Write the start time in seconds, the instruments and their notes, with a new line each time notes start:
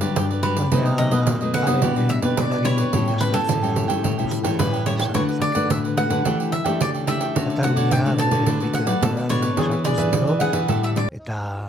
Already playing: nylon-string guitar G2, cavaquinho A4
0.01 nylon-string guitar D3 F#3 B3 D4, cavaquinho G4 B4 D5, pandeiro
0.16 nylon-string guitar G2 D3, cavaquinho G4, pandeiro
0.30 cavaquinho G4 B4 D5, pandeiro
0.43 nylon-string guitar F#3 B3 D4, cavaquinho F#4 G4 B4 D5, pandeiro
0.57 cavaquinho G4 B4 D5, pandeiro
0.72 nylon-string guitar B2 F#3 A3 D#4, cavaquinho A4 B4 D#5, pandeiro
0.85 cavaquinho B4 D#5, pandeiro
0.98 nylon-string guitar F#3 A3 D#4, cavaquinho D#5, pandeiro
1.11 nylon-string guitar B3, cavaquinho B4 D#5, pandeiro
1.27 nylon-string guitar F#2 B2, pandeiro
1.41 nylon-string guitar F#3 A3 D#4, cavaquinho B4 D#5, pandeiro
1.54 cavaquinho A4 B4 D#5 F#5, pandeiro
1.67 nylon-string guitar G3 B3 D4 E4, cavaquinho B4 D#5, pandeiro
1.82 nylon-string guitar B2, cavaquinho E4 G4 B4 D5, pandeiro
1.96 nylon-string guitar G3 D4 E4, cavaquinho G4 B4 D5, pandeiro
2.09 cavaquinho E5, muted cavaquinho stroke, pandeiro
2.22 nylon-string guitar B2, cavaquinho G4 B4 D5, pandeiro
2.37 nylon-string guitar B2 G3 D4 E4, cavaquinho D5, pandeiro
2.52 cavaquinho G4 B4 D5, pandeiro
2.64 nylon-string guitar G3 D4 E4, cavaquinho E4 G4 B4 C#5 D5, pandeiro
2.78 cavaquinho G4 B4 D5, pandeiro
2.93 nylon-string guitar A2 G3 C#4 E4, cavaquinho E4 A4 C#5 G5, pandeiro
3.07 cavaquinho A4 C#5 G5, pandeiro
3.21 nylon-string guitar G3 C#4 E4, cavaquinho B4, pandeiro
3.33 nylon-string guitar A3, cavaquinho A4 C#5 G5, pandeiro
3.48 nylon-string guitar A2 E3, pandeiro
3.62 nylon-string guitar G3 C#4 E4, cavaquinho A4 C#5 G5, pandeiro
3.75 cavaquinho E4 A4 C#5 G5, pandeiro
3.88 nylon-string guitar G3 A3 C#4 E4, cavaquinho A4 C#5 G5, pandeiro
4.03 nylon-string guitar A2, cavaquinho E4 A4 C#5 G5, pandeiro
4.18 nylon-string guitar G3 C#4 E4, cavaquinho A4 C#5 G5, pandeiro
4.31 muted cavaquinho stroke, pandeiro
4.43 nylon-string guitar E3, cavaquinho A4 C#5 G5, pandeiro
4.59 nylon-string guitar A2 E3 G3 C#4 E4, cavaquinho B4, pandeiro
4.73 cavaquinho A4 C#5 G5, pandeiro
4.86 nylon-string guitar G3 C#4 E4, cavaquinho E4 A4 C#5 G5, pandeiro
4.99 cavaquinho A4 C#5 G5, pandeiro
5.14 nylon-string guitar D3 A3 B3 F#4, cavaquinho D4 B4 C#5 D5 F#5, pandeiro
5.28 cavaquinho B4 D5 F#5, pandeiro
5.42 cavaquinho D5, pandeiro
5.54 nylon-string guitar D3 A3 B3 F#4, cavaquinho B4 D5 F#5, pandeiro
5.70 nylon-string guitar A2 D3, cavaquinho E5, pandeiro
5.84 cavaquinho B4 D5 F#5, pandeiro
5.97 nylon-string guitar A3 B3 F#4, cavaquinho D4 B4 D5 F#5, pandeiro
6.10 nylon-string guitar D3, cavaquinho B4 D5 F#5, pandeiro
6.24 nylon-string guitar E3 A3 D4 G4, cavaquinho D4 A4 D5 G5, pandeiro
6.39 cavaquinho A4 D5 G5, pandeiro
6.52 cavaquinho E5, muted cavaquinho stroke, pandeiro
6.64 nylon-string guitar E3 A3 D4 G4, cavaquinho A4 D5 G5, pandeiro
6.80 nylon-string guitar C#3 E3, cavaquinho D5, pandeiro
6.94 cavaquinho A4 D5 G5, pandeiro
7.07 nylon-string guitar A3 D4 G4, cavaquinho D4 A4 D5 E5 G5, pandeiro
7.20 cavaquinho A4 D5 G5, pandeiro
7.35 nylon-string guitar D3 A3 C#4 F#4, cavaquinho F#4 A4 C#5 D5, pandeiro
7.49 cavaquinho A4 C#5 D5, pandeiro
7.63 nylon-string guitar A3 C#4 F#4, cavaquinho F#5, pandeiro
7.76 nylon-string guitar D3, cavaquinho A4 C#5 D5, pandeiro
7.91 nylon-string guitar A2 D3, cavaquinho G5, pandeiro
8.05 nylon-string guitar A3 C#4 F#4, cavaquinho A4 C#5 D5, pandeiro
8.18 cavaquinho F#4 A4 C#5 D5 A5, pandeiro
8.31 nylon-string guitar D3 A3 B3 F#4, cavaquinho A4 C#5 D5, pandeiro
8.46 nylon-string guitar D3, cavaquinho D4 A4 B4 D5, pandeiro
8.60 nylon-string guitar A3 B3 F#4, cavaquinho A4 B4 D5, pandeiro
8.73 cavaquinho F#5, muted cavaquinho stroke, pandeiro
8.86 nylon-string guitar F#3, cavaquinho A4 B4 D5, pandeiro
9.01 nylon-string guitar B2 D3 A3 B3 F#4, cavaquinho A4, pandeiro
9.16 cavaquinho A4 B4 D5, pandeiro
9.29 nylon-string guitar A3 B3 F#4, cavaquinho D4 A4 B4 C#5 D5, pandeiro
9.42 cavaquinho A4 B4 D5, pandeiro
9.57 nylon-string guitar E3 B3 D4 G#4, cavaquinho D4 G#4 B4 E5, pandeiro
9.71 cavaquinho G#4 B4 E5, pandeiro
9.84 nylon-string guitar B3 D4 G#4, cavaquinho D5, pandeiro
9.98 nylon-string guitar E3, cavaquinho G#4 B4 E5, pandeiro
10.12 nylon-string guitar B2 E3 B3 D4 G#4, pandeiro
10.27 cavaquinho G#4 B4 E5, pandeiro
10.40 nylon-string guitar B3 D4 G#4, cavaquinho D4 G#4 B4 E5 F#5, pandeiro
10.53 nylon-string guitar E3, cavaquinho G#4 B4 E5, pandeiro
10.68 nylon-string guitar A2 G3 D4 E4, cavaquinho G4 A4 D5 E5, pandeiro
10.83 cavaquinho A4 D5 E5, pandeiro
10.95 nylon-string guitar G3 D4 E4, cavaquinho D5, muted cavaquinho stroke, pandeiro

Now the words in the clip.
Baina haren eh, eraginetik askatzea lortu zuela esan dezakegu. Kataluniar e, literaturan e, sartuz gero eta